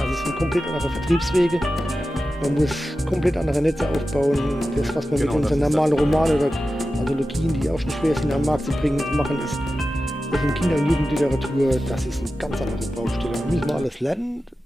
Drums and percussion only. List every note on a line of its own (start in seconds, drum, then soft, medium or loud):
0.13 shaker soft
0.25 high bongo medium
0.25 shaker medium
0.40 shaker soft
0.52 cross-stick medium
0.52 shaker soft
0.67 shaker soft
0.80 kick medium
0.80 shaker medium
0.95 high bongo medium
0.95 shaker soft
1.07 kick medium
1.07 shaker soft
1.22 shaker soft
1.35 shaker medium
1.50 shaker soft
1.62 cross-stick medium
1.62 shaker soft
1.76 high bongo medium
1.76 shaker soft
1.89 shaker medium
2.04 shaker soft
2.16 kick loud
2.16 shaker soft
2.32 shaker soft
2.44 high bongo medium
2.44 shaker medium
2.59 shaker soft
2.71 cross-stick medium
2.71 shaker soft
2.86 shaker soft
2.99 shaker medium
3.13 high bongo medium
3.13 shaker soft
3.25 kick loud
3.25 shaker soft
3.41 shaker soft
3.53 kick medium
3.53 shaker medium
3.68 shaker soft
3.80 cross-stick medium
3.80 shaker soft
3.95 high bongo medium
3.95 shaker soft
4.08 shaker medium
4.23 shaker soft
4.34 kick loud
4.34 shaker soft
4.50 shaker soft
4.61 high bongo medium
4.61 shaker medium
4.77 shaker soft
4.89 cross-stick medium
4.89 shaker soft
5.04 shaker soft
5.16 kick medium
5.16 shaker medium
5.30 high bongo medium
5.30 shaker soft
5.43 kick loud
5.43 shaker soft
5.59 shaker soft
5.71 shaker medium
5.86 shaker soft
5.98 cross-stick medium
5.98 shaker soft
6.13 high bongo medium
6.13 shaker soft
6.26 shaker medium
6.40 shaker soft
6.52 kick loud
6.52 shaker soft
6.67 shaker soft
6.80 high bongo medium
6.80 shaker medium
6.95 shaker soft
7.07 cross-stick medium
7.07 shaker soft
7.22 shaker soft
7.35 shaker medium
7.49 high bongo medium
7.49 shaker soft
7.62 kick loud
7.62 shaker soft
7.77 shaker soft
7.89 kick medium
7.89 shaker medium
8.05 shaker soft
8.17 cross-stick medium
8.17 shaker soft
8.31 high bongo medium
8.31 shaker soft
8.44 shaker medium
8.59 shaker soft
8.70 kick loud
8.70 shaker soft
8.86 shaker soft
8.99 high bongo medium
8.99 shaker medium
9.13 shaker soft
9.25 cross-stick medium
9.25 shaker soft
9.41 shaker soft
9.52 kick medium
9.52 shaker medium
9.67 high bongo medium
9.67 shaker soft
9.80 kick loud
9.80 shaker soft
9.95 shaker soft
10.08 shaker medium
10.22 shaker soft
10.34 cross-stick medium
10.34 shaker soft
10.49 high bongo medium
10.49 shaker soft
10.62 shaker medium
10.77 shaker soft
10.89 kick loud
10.89 shaker soft
11.04 shaker soft
11.16 high bongo medium
11.16 shaker medium
11.32 shaker soft
11.44 cross-stick medium
11.44 shaker soft
11.60 shaker soft
11.72 shaker medium
11.86 high bongo medium
11.86 shaker soft
11.98 kick loud
11.98 shaker soft
12.14 shaker soft
12.25 kick medium
12.25 shaker medium
12.41 shaker soft
12.53 cross-stick medium
12.53 shaker soft
12.67 high bongo medium
12.67 shaker soft
12.82 shaker medium
12.96 shaker soft
13.07 kick loud
13.07 shaker soft
13.23 shaker soft
13.34 high bongo medium
13.34 shaker medium
13.51 shaker soft
13.62 cross-stick medium
13.62 shaker soft
13.78 shaker soft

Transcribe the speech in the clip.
Also es sind komplett andere Vertriebswege. Ja. Man muss komplett andere Netze aufbauen. Das, was man genau, mit unseren normalen Romanen oder Anthologien, die auch schon schwer sind, am Markt zu bringen, zu machen, ist, das sind Kinder- und Jugendliteratur. Das ist eine ganz andere Baustelle. Müssen wir alles lernen.